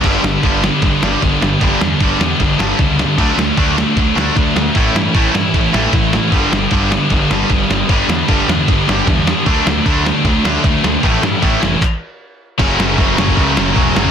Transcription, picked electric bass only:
\new Staff \with { instrumentName = "Picked electric bass" } { \clef bass \time 4/4 \key g \lydian \tempo 4 = 153 g,,8 g,,8 g,,4 g,,8 g,,8 g,,8 g,,8 | g,,8 e,8 g,,8 e,8 g,,8 g,,8 cis,4 | d,8 d,8 d,4 d,8 d,8 d,8 d,8 | a,,8 g,8 a,,8 g,8 a,,8 a,,8 a,,4 |
g,,8 g,,8 g,,4 g,,8 g,,8 g,,8 g,,8 | g,,8 e,8 g,,8 e,8 g,,8 g,,8 e,4 | d,8 d,8 d,4 d,8 d,8 d,8 d,8 | a,,8 g,8 a,,8 f,,8 r2 |
\key fis \minor fis,,8 fis,,8 fis,,8 fis,,8 cis,8 fis,,8 e,,8 fis,,8 | }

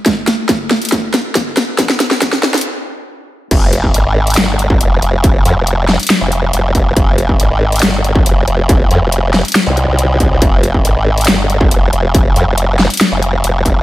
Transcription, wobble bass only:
\new Staff \with { instrumentName = "Wobble bass" } { \clef bass \time 4/4 \key f \minor \tempo 4 = 139 r1 | r1 | f,,4 aes,,16 aes,,8. g,,4 f,,8 f,,8~ | f,,8 f,16 f,,4 r8 f,,8. f,,4 |
f,,4 aes,,16 aes,,8. g,,4 f,,8 f,,8~ | f,,8 f,16 f,,4 r8 c,8 c,4 c,16 | f,,4 aes,,16 aes,,8. g,,4 f,,8 f,,8~ | f,,8 f,16 f,,4 r8 f,,8. f,,4 | }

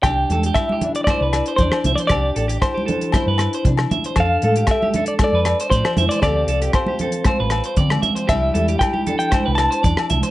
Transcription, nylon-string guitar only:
\new Staff \with { instrumentName = "Nylon-string guitar" } { \time 4/4 \key c \major \tempo 4 = 116 << { d'8 g'8 e'8 d'8 e'4 d'4 | d'8 g'8 e'8 d'8 e'4 d'4 | d'8 a'8 a'8 d'8 a'2 | <f c' f' a'>8 a'8 f'8 c'8 f'4 c'4 |
<g d' e' g'>8 g'8 e'8 d'8 e'4 d'4 | } \\ { c4 g4 g,4 g4 | c4 g4 g,4 g4 | f4 c'4 c4 f8 e8 | r4 f4 a,4 r4 |
r4 g4 g,4 g4 | } >> }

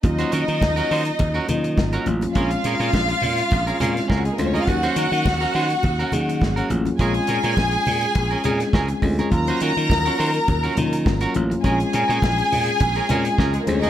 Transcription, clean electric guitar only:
\new Staff \with { instrumentName = "Clean electric guitar" } { \time 4/4 \key ees \dorian \tempo 4 = 104 r16 <des' ges' c''>16 <des' ges' bes'>16 r8 <des' ges' bes'>16 <des' ges' c''>16 r8 <des' ges' bes'>16 r8. <des' ges' bes'>16 r8 | <des' aes' bes'>16 r16 <des' aes' bes'>16 <des' aes' bes'>16 r4 r16 <des' aes' bes'>16 <des' aes' bes'>16 r16 <des' aes' bes'>16 r8 <des' aes' bes'>16 | r16 <des' ges' c''>16 <des' ges' bes'>16 r8 <des' ges' bes'>16 <des' ges' c''>16 r8 <des' ges' bes'>16 r8. <des' ges' bes'>16 r8 | <des' aes' bes'>16 r16 <des' aes' bes'>16 <des' aes' bes'>16 r4 r16 <des' aes' bes'>16 <des' aes' bes'>16 r16 <des' aes' bes'>16 r8 <des' aes' bes'>16 |
r16 <des' ges' c''>16 <des' ges' bes'>16 r8 <des' ges' bes'>16 <des' ges' c''>16 r8 <des' ges' bes'>16 r8. <des' ges' bes'>16 r8 | <des' aes' bes'>16 r16 <des' aes' bes'>16 <des' aes' bes'>16 r4 r16 <des' aes' bes'>16 <des' aes' bes'>16 r16 <des' aes' bes'>16 r8 <des' aes' bes'>16 | }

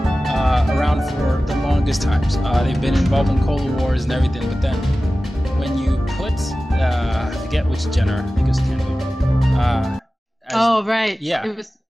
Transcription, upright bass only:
\new Staff \with { instrumentName = "Upright bass" } { \clef bass \time 4/4 \key g \minor \tempo 4 = 144 d,8. a,,8 d,8. a,,8. d,8 a,,8. | g,,8. d,8 g,,8. d,8. g,,8 g,,8. | g,,8. d,16 r16 d,4~ d,16 g,,4 d,16 r16 | g,,8. d,4~ d,16 g,,4 d,4 |
ees,8. bes,,4~ bes,,16 ees,4 g,4 | c,8. g,4~ g,16 c,4 g,4 | }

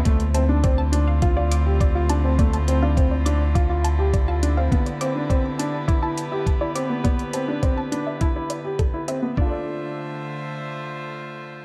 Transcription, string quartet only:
\new Staff \with { instrumentName = "String quartet" } { \time 4/4 \key d \dorian \tempo 4 = 103 << { <a c' e' f'>1~ | <a c' e' f'>1 | <b g' b'>1~ | <b g' b'>1 |
<d a f' c'' e''>1 | } \\ { d1~ | d1~ | d1~ | d1 |
r1 | } >> }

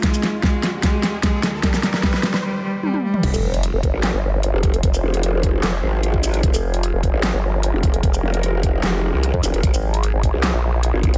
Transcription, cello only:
\new Staff \with { instrumentName = "Cello" } { \clef bass \time 4/4 \key f \minor \tempo 4 = 150 aes4 aes4 aes4 aes4 | g8 g8 g8 g8 g8 g8 g8 g8 | r1 | r1 |
r1 | r1 | r1 | }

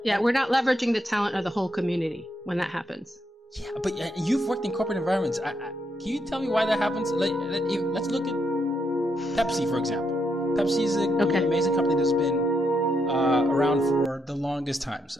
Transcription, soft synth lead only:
\new Staff \with { instrumentName = "Soft synth lead" } { \time 4/4 \key bes \minor \tempo 4 = 51 bes'4 aes'4 r4 aes'4 | bes'4 r8 ces''8 bes'2 | bes'2.~ bes'8 aes'8 | }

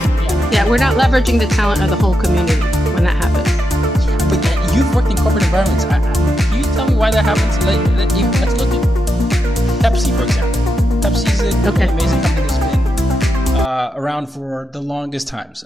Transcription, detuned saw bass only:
\new Staff \with { instrumentName = "Detuned saw bass" } { \clef bass \time 4/4 \key d \minor \tempo 4 = 123 r8 d,8 r8 d,8 r8 d,8 r8 d,8 | r8 d,8 r8 d,8 r8 d,8 r8 d,8 | r8 d,8 r8 d,8 r8 d,8 r8 d,8 | r8 d,8 r8 d,8 r8 d,8 r8 d,8 |
r8 bes,,8 r8 bes,,8 r8 bes,,8 r8 bes,,8 | r8 bes,,8 r8 bes,,8 r8 bes,,8 r8 bes,,8 | r8 c,8 r8 c,8 r8 c,8 r8 c,8 | }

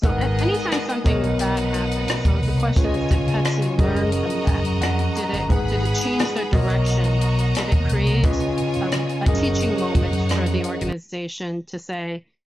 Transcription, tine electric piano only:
\new Staff \with { instrumentName = "Tine electric piano" } { \time 4/4 \key fis \major \tempo 4 = 88 <gis dis' ais' b' fis''>4. <b, b ais' cis'' dis''>4. r4 | <cis cis' eis' b' cis'' dis''>4. <fis cis' gis' ais' dis''>4. fis''8 ais''8 | <gis dis' gis' b' fis''>4. <b, b ais' cis'' dis''>4. r4 | <cis cis' eis' b' dis''>4. <fis cis' gis' ais' dis''>4. r4 | }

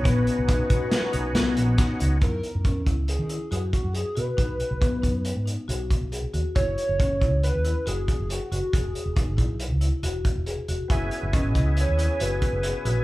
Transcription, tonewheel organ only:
\new Staff \with { instrumentName = "Tonewheel organ" } { \time 5/4 \key fis \mixolydian \tempo 4 = 138 <b cis' dis' fis'>1~ <b cis' dis' fis'>4 | r1 r4 | r1 r4 | r1 r4 |
r1 r4 | <b cis' e' gis'>1~ <b cis' e' gis'>4 | }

